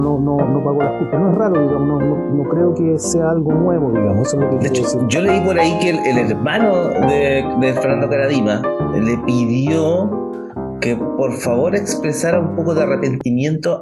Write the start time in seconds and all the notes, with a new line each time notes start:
Already playing: D#2
0.38 F3 G3 D4 D#4 G4 A#4 D#5
0.80 A#1 A#4 D5 F5
1.12 G4 A#4 D#5
1.27 F3 G3 D4 D#4
1.55 F4 G#4 D5
1.69 D2
2.00 F4 G#4 C5
2.15 F3 C4 D4
2.44 D4 F4 B4
2.59 G2 B3
3.03 G3 B3 F4
3.49 C2 C3 D4 D#4 A#4
3.93 A#3 C4 D4 D#4 C5
4.25 D5
4.37 G1 D#4 G4
4.41 C5
4.82 A#3 C4 D4 D#4 D5
5.15 D#5
5.25 F2 G#4 C5 F5
5.58 C5 D#5 G#5
5.70 G#3 D#4 F4
6.14 A#1 D3
6.57 G#3 A#3 C4 D4 G4 G#4 D5 F5
6.95 F#5
7.01 D#2 A#4 C5 G5
7.44 C4 D#4 G4
7.64 D5
7.76 G4 C5 D#5
7.89 A#1 A#2
8.34 C4 D#4 G4
8.64 F4 G#4 D5
8.79 D2 D3
9.23 C4 D4 F4
9.66 G2
10.11 G#3 B3 F4 G4
10.56 C2
11.00 A#3 C4 D4 D#4
11.44 G1
11.89 A#3 C4 D4 D#4
12.32 G2 G3
12.76 G3 A#3 F4